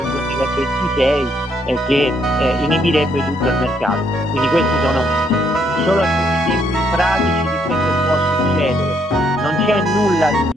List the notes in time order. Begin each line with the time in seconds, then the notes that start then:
0.02 B1 B2 D3 F#3 B3 B4 D5 D6
0.06 F#4
0.51 B5
1.00 F#5
1.24 G5
1.49 B4 E5 A5
1.72 B4 D#5 B5
1.95 B1 B2 D#3 B3 C#4 B5
2.00 F#4
2.23 D#5 F#5
2.67 F#1 F#2 D#3 B3 C#4 E5 G#5
2.71 F#4
2.94 D#5 F#5
3.18 E5 G#5
3.40 B1 B2 D#3 B3 C#4 F#4 D#5 F#5
3.66 C#5 E5
3.86 G#1 G#2 D#3 G#3 B3 B4 A#5
3.90 G#4 D#5
4.13 A#4 C#5
4.37 B4 D#5
4.58 D#1 D#2 D#3 G#3 B3
4.62 G#4
4.82 G#5
5.06 A#5
5.29 G#1 G#2 D#3 G#3 B3 G#4 B4 D#5 B5
5.54 D2 B4 E5
5.61 C#2
5.65 D2
5.71 D#2
5.76 E2 E3 G#3 B3 G#4 C#6
6.02 E5 G#5
6.46 B1 B2 E3 G#3 B3 G#4 G#5
6.50 B5
6.74 E5 A#5
6.98 E5 G#5
7.19 E2 E3 G#3 B3 G#4
7.46 C#5 E5
7.64 F#1 F#2 D#3 F#3 B3 B5
7.69 F#4 B4 D#5
8.38 F#1 F#2 D#3 F#3 B3 F#4
8.62 F#1 F#2 C#3 F#3 A#3 F#4 C#6
9.11 C#2 C#3 F#3 A#3 F#4 F#5 A#5
9.36 F#1 D#5 G#5
9.41 F1
9.47 F#1
9.54 G1 D#3
9.58 G#1 G#2 G#3 B3 G#4 B5
9.85 G#5 B5
10.07 A#5
10.29 D#1 D#2 D#3 G#3 B3
10.33 G#4 A#5 C#6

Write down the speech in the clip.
il 2026 eh, che eh, inibirebbe tutto il mercato. Quindi questi sono solo alcuni esempi pratici di quel che può succedere. Non c'è nulla di,